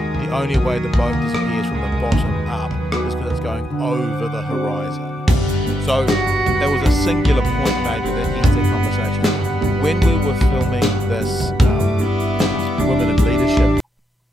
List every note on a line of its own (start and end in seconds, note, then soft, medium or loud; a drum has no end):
0.00 1.29 D#2 medium
0.00 2.08 D#3 medium
0.00 2.11 D#3 medium
0.00 0.18 G#3 medium
0.00 0.15 D#4 soft
0.00 0.51 D#4 soft
0.00 0.52 F#4 soft
0.00 0.94 F#4 medium
0.00 0.52 A#4 soft
0.00 2.09 A#4 medium
0.00 3.66 G#5 medium
0.00 3.66 D#6 medium
0.15 0.55 F#3 medium
0.15 1.33 D#4 medium
0.15 floor tom medium
0.54 0.97 F#3 medium
0.54 1.31 D#4 soft
0.54 1.31 F#4 soft
0.54 1.31 A#4 soft
0.54 kick medium
0.94 1.76 A#3 medium
0.94 1.73 F#4 medium
0.94 kick medium
1.13 floor tom medium
1.33 1.70 F2 medium
1.33 2.20 D#4 medium
1.33 cross-stick loud
1.73 2.14 C#2 medium
1.73 2.54 G#3 medium
1.73 2.91 F#4 medium
1.92 floor tom soft
2.12 3.66 D#2 loud
2.12 3.66 D#3 medium
2.12 3.70 D#3 medium
2.12 3.68 B4 medium
2.12 kick medium
2.12 floor tom loud
2.52 3.31 F#3 medium
2.52 3.30 D#4 medium
2.71 floor tom medium
2.91 3.68 B3 soft
2.91 3.68 D#4 soft
2.91 4.09 F#4 medium
2.91 3.68 F#4 medium
2.91 cross-stick medium
3.30 3.78 D#4 medium
3.30 floor tom medium
3.70 5.24 D3 medium
3.70 7.20 D3 medium
3.70 5.27 C5 medium
3.70 5.26 F#5 medium
3.70 5.27 D6 medium
4.10 4.88 A4 medium
4.48 5.25 C4 soft
4.48 5.26 D4 soft
4.48 5.48 F#4 medium
4.48 5.26 F#4 soft
4.89 5.36 A4 medium
5.28 6.42 G1 loud
5.28 5.66 G3 medium
5.28 6.86 G3 medium
5.28 13.80 G3 medium
5.28 11.56 F#5 medium
5.28 11.56 B5 medium
5.28 kick loud
5.28 floor tom loud
5.28 crash loud
5.28 shaker medium
5.48 5.87 D4 medium
5.48 shaker medium
5.67 6.06 G3 medium
5.67 6.46 B3 medium
5.67 shaker medium
5.87 6.26 D4 medium
5.87 shaker soft
6.07 6.45 G3 medium
6.07 7.64 F#4 medium
6.07 6.87 F#4 loud
6.07 snare loud
6.07 shaker medium
6.27 6.66 D4 medium
6.27 shaker soft
6.46 7.21 F#1 medium
6.46 6.84 G3 medium
6.46 7.25 B3 medium
6.46 floor tom medium
6.46 shaker medium
6.66 7.05 D4 medium
6.66 shaker soft
6.85 7.24 G3 medium
6.85 8.44 G3 medium
6.85 7.24 D4 loud
6.85 kick medium
6.85 shaker medium
7.06 7.45 D4 medium
7.06 shaker soft
7.25 7.62 A1 loud
7.25 7.63 G3 medium
7.25 8.04 B3 loud
7.25 8.83 B3 medium
7.25 kick loud
7.45 7.85 D4 medium
7.45 floor tom medium
7.45 shaker medium
7.64 8.01 B1 medium
7.64 8.03 G3 medium
7.64 9.22 F#4 medium
7.64 snare loud
7.64 shaker medium
7.84 8.24 D4 medium
7.84 shaker medium
8.03 8.41 F#1 medium
8.03 8.82 G3 medium
8.03 8.43 C4 medium
8.03 shaker medium
8.24 8.64 D4 medium
8.24 floor tom medium
8.24 shaker soft
8.42 9.58 G1 loud
8.42 11.55 D3 medium
8.42 10.02 G3 medium
8.42 9.21 B3 loud
8.42 kick loud
8.42 floor tom loud
8.42 shaker medium
8.64 9.03 D4 medium
8.64 shaker medium
8.83 9.21 G3 medium
8.83 9.62 B3 medium
8.83 shaker medium
9.03 9.43 D4 medium
9.03 shaker soft
9.22 9.60 G3 medium
9.22 11.16 B3 medium
9.22 10.80 F#4 medium
9.22 snare loud
9.22 shaker medium
9.43 9.82 D4 medium
9.43 shaker medium
9.61 10.37 G1 loud
9.61 10.00 G3 medium
9.61 10.41 B3 medium
9.61 floor tom medium
9.61 shaker medium
9.82 10.22 D4 medium
9.82 shaker soft
10.01 10.40 G3 medium
10.01 11.60 G3 medium
10.01 kick loud
10.01 shaker medium
10.22 10.61 D4 medium
10.22 shaker soft
10.41 11.16 G1 loud
10.41 10.80 G3 medium
10.41 11.20 B3 medium
10.41 kick medium
10.61 11.00 D4 medium
10.61 floor tom medium
10.61 shaker medium
10.81 11.18 G3 medium
10.81 11.68 F#4 medium
10.81 snare loud
10.81 shaker medium
11.00 11.40 D4 medium
11.00 shaker medium
11.20 11.57 F#1 medium
11.20 11.58 G3 medium
11.20 11.99 B3 medium
11.20 shaker soft
11.40 11.79 D4 medium
11.40 floor tom medium
11.40 shaker soft
11.60 12.54 G1 loud
11.60 13.17 G3 medium
11.60 11.98 G3 medium
11.60 12.03 A3 medium
11.60 13.80 E5 medium
11.60 13.80 D6 medium
11.60 kick loud
11.60 floor tom loud
11.60 shaker medium
11.80 12.18 E4 medium
11.80 shaker medium
11.99 12.37 G3 medium
11.99 12.81 B3 loud
11.99 12.78 D4 medium
11.99 shaker medium
12.19 12.58 E4 medium
12.19 shaker soft
12.39 12.78 G3 medium
12.39 13.80 B4 medium
12.39 snare loud
12.39 shaker medium
12.59 12.97 E4 medium
12.59 shaker soft
12.78 13.53 E1 loud
12.78 13.17 G3 medium
12.78 13.57 D4 medium
12.78 13.18 D4 medium
12.78 floor tom medium
12.78 shaker medium
12.98 13.37 E4 medium
12.98 shaker medium
13.18 13.80 G3 medium
13.18 13.57 G3 medium
13.18 13.80 D4 loud
13.18 kick medium
13.18 shaker medium
13.38 13.76 E4 medium
13.38 shaker medium
13.57 13.80 A1 medium
13.57 13.80 G3 medium
13.57 13.80 D4 medium
13.57 kick loud
13.77 13.80 E4 medium
13.77 floor tom medium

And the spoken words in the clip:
the only way the boat disappears from the bottom up is because it's going over the horizon. So there was a singular point made that that ends that conversation. When we were filming this um, women in leadership